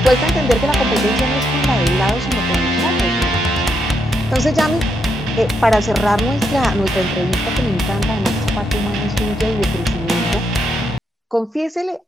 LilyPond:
<<
  \new Staff \with { instrumentName = "String section" } { \time 4/4 \key d \minor \tempo 4 = 131 << { <c' c'''>2~ <c' c'''>8 <d' d'''>4 <c' c'''>8~ | <c' c'''>1 | r1 | r1 |
r1 | r1 | } \\ { <g' g''>2~ <g' g''>8 <a' a''>4 <g' g''>8~ | <g' g''>4. <f' f''>4 <g' g''>8 <f' f''>4 | r1 | r1 |
r1 | r1 | } >> }
  \new Staff \with { instrumentName = "Distorted electric guitar" } { \clef bass \time 4/4 \key d \minor <c g c'>8 <c g>8 <c g>8 <c g c'>4 <d a d'>4 <c g c'>8~ | <c g c'>8 <c g>8 <f c' f'>8 <f c' f'>4 <bes f' bes'>8 <f c' f'>4 | r1 | r1 |
r1 | r1 | }
  \new Staff \with { instrumentName = "Distorted electric guitar" } { \clef bass \time 4/4 \key d \minor <c g c'>8 <c g>8 <c g>8 <c g c'>4 <d a d'>4 <c g c'>8~ | <c g c'>8 <c g>8 <f c' f'>8 <f c' f'>4 <bes f' bes'>8 <f c' f'>4 | <d, a, d>8 <d, a,>8 <d, a,>8 <d, a,>8 <d, a,>8 <d, a,>8 <d, a,>8 <d, a,>8 | <d, a,>8 <d, a,>8 <d, a,>8 <d, a,>8 <d, a,>8 <d, a,>8 <f, c f>8 <f, c>8 |
<d, a, d>8 <d, a,>8 <d, a,>8 <d, a,>8 <d, a,>8 <d, a,>8 <d, a,>8 <d, a,>8 | <d, a,>8 <d, a,>8 <d, a,>8 <d, a,>8 <bes, f bes>8 <bes, f>8 <ees, bes, ees>8 <ees, bes,>8 | }
  \new Staff \with { instrumentName = "Distorted electric guitar" } { \clef bass \time 4/4 \key d \minor <c g c'>8 <c g>8 <c g>8 <c g c'>4 <d a d'>4 <c g c'>8~ | <c g c'>8 <c g>8 <f c' f'>8 <f c' f'>4 <bes f' bes'>8 <f c' f'>4 | <d, a, d>8 <d, a,>8 <d, a,>8 <d, a,>8 <d, a,>8 <d, a,>8 <d, a,>8 <d, a,>8 | <d, a,>8 <d, a,>8 <d, a,>8 <d, a,>8 <d, a,>8 <d, a,>8 <f, c f>8 <f, c>8 |
<d, a, d>8 <d, a,>8 <d, a,>8 <d, a,>8 <d, a,>8 <d, a,>8 <d, a,>8 <d, a,>8 | <d, a,>8 <d, a,>8 <d, a,>8 <d, a,>8 <bes, f bes>8 <bes, f>8 <ees, bes, ees>8 <ees, bes,>8 | }
  \new Staff \with { instrumentName = "Picked electric bass" } { \clef bass \time 4/4 \key d \minor c,8 c,8 c,8 c,4 d,4 c,8~ | c,8 c,8 f,8 f,4 bes,8 f,4 | d,,8 d,,8 d,,4 f,,4 d,,8 c,8 | d,,8 d,,8 d,,4 f,,4 f,,8 d,8 |
d,,8 d,,8 d,,4 f,,4 d,,8 c,8 | d,,8 d,,8 d,,4 bes,,4 ees,,8 c,8 | }
  \new DrumStaff \with { instrumentName = "Drums" } \drummode { \time 4/4 <cymc bd>8 bd8 <cymc bd>8 bd8 <cymc sn>8 bd8 cymc8 bd8 | <cymc bd>8 bd8 <cymc bd>8 bd8 sn8 bd8 bd16 toml16 tomfh16 tomfh16 | <hho bd>8 bd8 <hho bd>8 bd8 <hho sn>8 bd8 <hho bd>4 | <hho bd>8 bd8 <hho bd>8 bd8 <hho sn>8 bd8 <hho bd>4 |
<hho bd>8 bd8 <hho bd>8 bd8 <hho sn>8 bd8 <hho bd>4 | <hho bd>8 bd8 <hho bd>8 bd8 <hho sn>8 bd8 <hho bd>4 | }
>>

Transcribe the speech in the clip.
cuesta entender que la competencia no es con la del lado, sino con nosotros mismos. Entonces, Yami, eh, para cerrar nuestra, nuestra entrevista, que me encanta, además esa parte humana suya y de crecimiento, confiésele